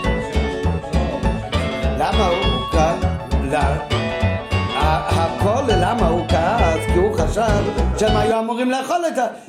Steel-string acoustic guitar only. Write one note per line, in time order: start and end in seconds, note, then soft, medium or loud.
0.04 0.62 A2 medium
0.33 0.51 E3 loud
0.33 0.51 A3 medium
0.33 0.51 C#4 loud
0.33 0.50 F#4 loud
0.51 0.64 C#4 medium
0.51 0.63 F#4 medium
0.63 1.21 E2 medium
0.93 1.11 E3 medium
0.93 1.11 A3 loud
0.93 1.11 C#4 medium
0.93 1.10 F#4 loud
1.11 1.23 C#4 soft
1.11 1.23 F#4 medium
1.23 1.81 A2 medium
1.53 1.71 E3 medium
1.53 1.71 A3 loud
1.53 1.72 C#4 loud
1.53 1.70 F#4 loud
1.71 1.84 C#4 medium
1.71 1.83 F#4 medium
2.12 2.30 E3 medium
2.12 2.30 A3 medium
2.12 2.31 C#4 medium
2.12 2.29 F#4 loud
2.30 2.43 C#4 soft
2.30 2.42 F#4 medium
2.42 3.00 A2 medium
2.72 2.90 E3 medium
2.72 2.90 A3 loud
2.72 2.91 C#4 loud
2.72 2.89 F#4 loud
2.90 3.03 C#4 medium
2.90 3.02 F#4 medium
3.02 3.31 B2 medium
3.31 3.60 C#3 medium
3.61 3.89 D3 medium
3.90 4.08 D3 medium
3.90 4.09 A3 medium
3.90 4.09 B3 loud
3.90 4.08 F#4 loud
4.09 4.21 B3 medium
4.09 4.21 F#4 medium
4.20 4.78 A2 medium
4.51 4.68 D3 medium
4.51 4.69 A3 medium
4.51 4.69 B3 medium
4.51 4.68 F#4 loud
4.69 4.81 B3 soft
4.69 4.80 F#4 medium
4.80 5.08 D3 medium
5.09 5.27 D3 medium
5.09 5.28 A3 medium
5.09 5.28 B3 loud
5.09 5.27 F#4 loud
5.28 5.40 B3 medium
5.28 5.39 F#4 medium
5.40 5.69 F#2 medium
5.69 5.98 G#2 medium
5.98 6.56 A2 medium
6.29 6.58 E3 medium
6.29 6.58 A3 medium
6.29 6.58 C#4 loud
6.29 6.58 F#4 loud
6.58 6.87 G#2 medium
6.89 7.17 F#2 medium
7.18 7.75 E2 medium
7.48 7.65 E3 medium
7.48 7.66 G#3 medium
7.48 7.66 C#4 loud
7.48 7.64 E4 loud
7.65 7.78 C#4 soft
7.65 7.77 E4 medium
7.78 8.32 B2 medium
8.06 8.24 E3 medium
8.06 8.25 G#3 medium
8.06 8.25 C#4 loud
8.06 8.23 E4 loud
8.24 8.32 C#4 soft
8.24 8.32 E4 medium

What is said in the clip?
שהם אכלו, לא. שהם שרפו. למה הוא כעס? כן. הכל למה הוא כעס? כי הוא חשב שהם היו אמורים לאכול את ה...